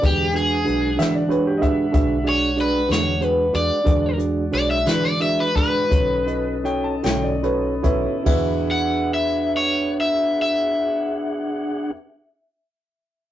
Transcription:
<<
  \new Staff \with { instrumentName = "Upright piano" } { \time 12/8 \key e \mixolydian \tempo 4. = 56 r4. e''16 d''16 b'16 g'16 <dis'' e''>8 e''8 r2 r8 | r1 g''16 a''16 g''16 d''16 b'8 <b e'>8 | <b e'>1. | }
  \new Staff \with { instrumentName = "Overdriven electric guitar" } { \time 12/8 \key e \mixolydian g'8 gis'4 r2 cis''8 b'8 cis''8 b'8 d''8~ | d''8 r8 d''16 e''16 b'16 d''16 e''16 b'16 b'2 r4. | r8 fis''8 e''8 cis''8 e''8 e''2.~ e''8 | }
  \new Staff \with { instrumentName = "Tine electric piano" } { \time 12/8 \key e \mixolydian <d' fis' gis' b'>8 <d' fis' gis' b'>8 <d' fis' gis' b'>8 <d' fis' gis' b'>8 <d' fis' gis' cis''>8 <d' fis' gis' b'>8 <d' fis' gis' b'>8 <d' fis' gis' d''>8 <d' fis' gis' d''>8 <d' fis' gis' b'>8 <d' fis' gis' b'>8 <d' fis' gis' b'>8 | <d' fis' gis' b'>8 <d' fis' gis' d''>8 <d' fis' gis' cis''>8 <d' fis' gis' b'>8 <d' fis' gis' b'>8 <d' fis' gis' d''>8 <dis' fis' a' cis''>8 <dis' fis' a' dis''>8 <dis' fis' a' cis''>8 <dis' fis' a' cis''>8 <dis' fis' a' cis''>8 <dis' fis' a' cis''>8 | <d' fis' gis' b'>1. | }
  \new Staff \with { instrumentName = "Tonewheel organ" } { \time 12/8 \key e \mixolydian <gis d' fis''>1. | <gis fis' d''>2. <cis' a' dis''>2. | <d' gis' fis''>1. | }
  \new Staff \with { instrumentName = "Fingered electric bass" } { \clef bass \time 12/8 \key e \mixolydian e,4 b,,8 e4. b,,4. e,4 e,16 r16 | e,4 b,,8 e4. b,,4. b,,4 b,,16 r16 | e,1. | }
  \new DrumStaff \with { instrumentName = "Drums" } \drummode { \time 12/8 <hh bd>8 hh8 hh8 <hh sn>8 hh8 <hh bd>8 <hh bd>8 hh8 hh8 <hh sn>8 hh8 hh8 | <hh bd>8 hh8 hh8 <hh sn>8 hh8 <hh bd>8 <hh bd>8 hh8 hh8 <hh sn>8 hh8 <hh bd>8 | <cymc bd>4. r4. r4. r4. | }
>>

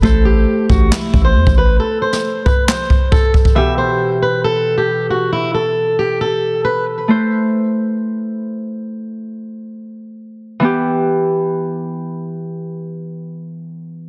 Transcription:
<<
  \new Staff \with { instrumentName = "Steel-string acoustic guitar" } { \time 4/4 \key e \minor \tempo 4 = 136 a'8 g'4 fis'8 e'8. c''8. b'8 | a'8 c''4 b'8 c''4 a'8 r8 | e''8 c''4 b'8 a'8. g'8. fis'8 | e'8 a'4 g'8 a'4 b'8 r8 |
r1 | r1 | r1 | r1 | }
  \new Staff \with { instrumentName = "Harp" } { \time 4/4 \key e \minor <a e' c''>1~ | <a e' c''>1 | <b, e g'>1~ | <b, e g'>1 |
<a e' c''>1~ | <a e' c''>1 | <e b g'>1~ | <e b g'>1 | }
  \new Staff \with { instrumentName = "808-style bass" } { \clef bass \time 4/4 \key e \minor a,,4 r8 a,,8 r8 a,,8 e,16 a,,8. | r1 | r1 | r1 |
r1 | r1 | r1 | r1 | }
  \new DrumStaff \with { instrumentName = "Drums" } \drummode { \time 4/4 bd4 r8 bd8 <hc sn>8 bd8 r16 bd8. | r8. sn16 r8 bd8 <hc sn>8 bd8 bd8 bd16 bd16 | r4 r4 r4 r4 | r4 r4 r4 r4 |
r4 r4 r4 r4 | r4 r4 r4 r4 | r4 r4 r4 r4 | r4 r4 r4 r4 | }
>>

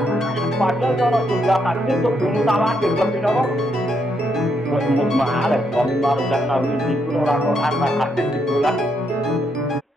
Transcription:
<<
  \new Staff \with { instrumentName = "Violin" } { \time 4/4 \key b \dorian \tempo 4 = 98 r16 cis'''16 cis'''16 a''16 r16 e''16 fis''16 cis'''16 b''16 gis''16 r8 gis''16 r8 gis''16 | r16 cis'''16 cis'''16 a''16 r16 e''16 r16 cis'''16 b''16 gis''16 r8 gis''16 r8 gis''16 | r16 cis'''16 cis'''16 a''16 r16 e''16 r16 cis'''16 b''16 gis''16 r8 gis''16 r8 gis''16 | r16 cis'''16 cis'''16 a''16 r16 e''16 r16 cis'''16 b''16 gis''16 r8 gis''16 r8 gis''16 | }
  \new Staff \with { instrumentName = "Vibraphone" } { \time 4/4 \key b \dorian e''16 r16 d''16 cis''16 r16 gis'16 a'16 r16 e''16 d''16 r16 e''16 a'16 r16 d''16 b'16 | e''16 r16 d''16 cis''16 r16 gis'16 a'16 r16 e''16 d''16 r16 e''16 a'16 r16 d''16 b'16 | e''16 r16 d''16 cis''16 r16 gis'16 a'16 r16 e''16 d''16 r16 e''16 a'16 r16 d''16 b'16 | e''16 r16 d''16 cis''16 r16 gis'16 a'16 r16 e''16 d''16 r16 e''16 a'16 r16 d''16 r16 | }
  \new Staff \with { instrumentName = "Grand piano" } { \time 4/4 \key b \dorian d'16 r16 gis'16 a'16 gis'16 fis'16 cis'16 gis'16 fis'16 gis'16 r16 gis'16 d'16 r16 d'16 a'16 | d'16 r16 gis'16 a'16 r16 fis'16 cis'16 gis'16 fis'16 gis'16 r16 gis'16 d'16 r16 d'16 a'16 | d'16 r16 gis'16 a'16 r16 fis'16 cis'16 gis'16 fis'16 gis'16 r16 gis'16 d'16 r16 d'16 a'16 | d'16 r16 gis'16 r8 fis'16 cis'16 gis'16 fis'16 gis'16 r16 gis'16 d'16 r16 d'16 a'16 | }
  \new Staff \with { instrumentName = "Pipe organ" } { \clef bass \time 4/4 \key b \dorian gis16 r16 e16 gis16 r16 d16 r8 fis16 r16 fis16 a16 e16 cis16 d16 cis16 | gis16 r16 e16 gis16 r16 d16 r8 fis16 r16 fis16 a16 e16 r16 d16 cis16 | gis16 r16 e16 gis16 r16 d16 r8 fis16 r16 fis16 a16 e16 r16 d16 cis16 | gis16 r16 e16 gis16 r16 d16 r8 fis16 r16 fis16 a16 e16 r16 d16 cis16 | }
  \new Staff \with { instrumentName = "Cello" } { \clef bass \time 4/4 \key b \dorian b,1~ | b,1~ | b,1~ | b,1 | }
>>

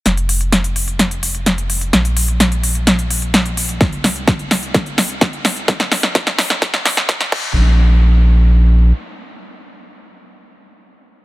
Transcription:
<<
  \new Staff \with { instrumentName = "Sub bass" } { \clef bass \time 4/4 \key f \mixolydian \tempo 4 = 128 f,,1 | bes,,1 | c,1 | bes,,2.~ bes,,8 bes,,8~ |
bes,,2. r4 | r1 | }
  \new DrumStaff \with { instrumentName = "Drums" } \drummode { \time 4/4 <hh sn>16 hh16 hho16 hh16 <hh sn>16 hh16 hho16 hh16 <hh sn>16 hh16 hho16 hh16 <hh sn>16 hh16 hho16 hh16 | <hh sn>16 hh16 hho16 hh16 <hh sn>16 hh16 hho16 hh16 <hh sn>16 hh16 hho16 hh16 <hh sn>16 hh16 hho16 hh16 | <hh bd sn>16 hh16 <hho sn>16 hh16 <hh bd sn>16 hh16 <hho sn>16 hh16 <hh bd sn>16 hh16 <hho sn>16 hh16 <hh bd sn>16 hh16 <hho sn>16 hh16 | <hh bd sn>16 <hh sn>16 <hho sn>16 sn16 <hh bd sn>16 <hh sn>16 <hho sn>16 <hh sn>16 <hh bd sn>16 <hh sn>16 <hho sn>16 <hh sn>16 <hh bd sn>16 <hh sn>16 <cymc bd>8 |
r4 r4 r4 r4 | r4 r4 r4 r4 | }
>>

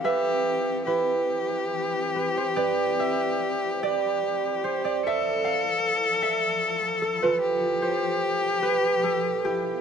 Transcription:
<<
  \new Staff \with { instrumentName = "Harp" } { \time 3/4 \key c \major \tempo 4 = 73 << { e''4 b'4. b'16 c''16 | d''8 e''4 d''4 c''16 d''16 | e''8 f''4 e''4 a'16 b'16~ | b'8 c''4 b'8 a'8 g'8 | } \\ { b'4 e'4. r8 | b'4. r4. | a'4. r4 r16 f'16~ | f'4~ f'16 r4 r16 e'8 | } >> }
  \new Staff \with { instrumentName = "Cello" } { \time 3/4 \key c \major g'4 g'2~ | g'2. | a'2. | g'2. | }
  \new Staff \with { instrumentName = "Ambient pad" } { \clef bass \time 3/4 \key c \major << { <c' b'>2.~ | <c' b'>2. | <e a'>2. | <b, g'>2. | } \\ { e2.~ | e2. | f2.~ | f2. | } >> }
>>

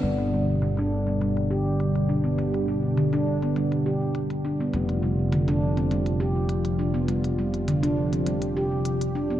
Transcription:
<<
  \new Staff \with { instrumentName = "Singing bowl" } { \time 4/4 \tempo 4 = 102 d''1~ | d''1~ | d''1~ | d''1 | }
  \new Staff \with { instrumentName = "Handpan" } { \time 4/4 g16 r16 g16 r16 d16 d'8 b16 g16 r16 g'16 r8. d'16 b16 | g16 r16 g16 r16 d16 d'8 b16 g16 r16 g'16 r8. d'16 b16 | g16 r16 g16 r16 d16 d'8 c'16 g16 r16 g'16 r8. d'16 b16 | g16 r16 g16 r16 d16 d'8 c'16 g16 r16 g'16 r8. d'16 b16 | }
  \new Staff \with { instrumentName = "Analog synth pad" } { \clef bass \time 4/4 << { <g g'>1~ | <g g'>1 | r1 | g'1 | } \\ { <b, d d'>1~ | <b, d d'>1 | <c f f'>1~ | <c f f'>1 | } >> }
  \new Staff \with { instrumentName = "Fretless electric bass" } { \clef bass \time 4/4 g,,1~ | g,,1 | f,,1~ | f,,1 | }
  \new DrumStaff \with { instrumentName = "Drums" } \drummode { \time 4/4 <cymc hh>16 hh8. hh16 hh8 hh16 hh16 hh8. hh16 hh8. | hh16 hh8. hh16 hh8 hh16 hh16 hh8. hh16 hh8. | hh16 hh8. hh16 hh8 hh16 hh16 hh8. hh16 hh8. | hh16 hh8 hh16 hh16 hh8 hh16 hh16 hh8. hh16 hh8. | }
>>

